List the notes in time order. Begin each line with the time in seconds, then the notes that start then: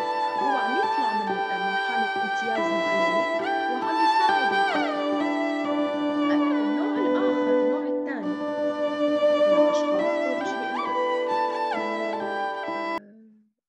Already playing: E4 G4 A4 B4 D5 A5
0.35 A4 G5
0.41 G4
0.83 A4 A5
1.27 G4 G5
2.16 G4
2.56 E4 E5
2.65 E4
2.71 E4
2.80 E4
2.86 E4
2.93 E4
2.99 E4
3.08 E4
3.19 E4
3.34 A4
3.39 G4 G5
3.82 A4 A5
4.29 G4 G5
4.51 G4 G5
4.74 D4 D5
5.12 G4
5.20 E4 E5
5.64 D4 D5
5.71 D4
5.78 D4
5.86 D4
5.94 D4
6.01 D4
6.09 D4
6.16 D4
6.24 E4
6.32 D4
6.53 B4
6.95 B3 B4
7.06 B3
7.11 B3
7.19 B3
7.27 B3
7.32 B3
7.41 B3
7.46 B3
7.61 B3
8.24 D4 D5
8.32 D4
8.40 D4
8.48 D4
8.57 D4
8.64 D4
8.69 D4
8.78 D4
8.87 D4
8.93 D4
9.00 D4
9.08 D4
9.15 D4
9.22 D4
9.30 D4
9.39 D4
9.51 E4
9.57 D4
9.94 G4
9.99 E4 E5
10.38 A4 G5
10.45 G4
10.78 D6
10.86 B4 B5
11.29 A4 A5
11.52 A5
11.74 E4 E5
12.13 A4 A5
12.20 G4 G5
12.56 G5
12.63 E5
12.68 E4